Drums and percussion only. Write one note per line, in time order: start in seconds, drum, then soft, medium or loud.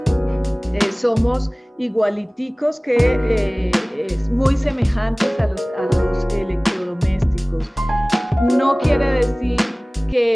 0.06 kick loud
0.06 closed hi-hat medium
0.45 closed hi-hat medium
0.63 closed hi-hat soft
0.81 snare loud
0.81 clap loud
0.81 closed hi-hat medium
1.16 kick medium
1.16 closed hi-hat medium
1.34 closed hi-hat soft
2.99 kick loud
2.99 closed hi-hat medium
3.37 closed hi-hat medium
3.73 snare loud
3.73 clap medium
3.73 closed hi-hat medium
4.09 closed hi-hat medium
4.45 kick medium
4.45 closed hi-hat medium
4.68 snare soft
4.82 kick medium
4.82 closed hi-hat medium
5.18 snare loud
5.18 clap medium
5.18 closed hi-hat medium
5.39 kick medium
5.57 closed hi-hat medium
5.92 kick loud
5.92 closed hi-hat medium
6.30 closed hi-hat medium
6.66 snare loud
6.66 clap medium
6.66 closed hi-hat medium
7.01 kick medium
7.01 closed hi-hat medium
7.22 kick loud
7.38 closed hi-hat medium
7.60 snare soft
7.77 closed hi-hat medium
8.10 snare loud
8.10 clap medium
8.10 closed hi-hat medium
8.32 kick medium
8.50 closed hi-hat medium
8.84 kick loud
8.84 closed hi-hat medium
9.22 closed hi-hat medium
9.58 snare loud
9.58 clap loud
9.58 closed hi-hat medium
9.94 closed hi-hat medium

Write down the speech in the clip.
eh, somos igualiticos que eh, es muy semejantes a los, a los electrodomésticos. No quiere decir que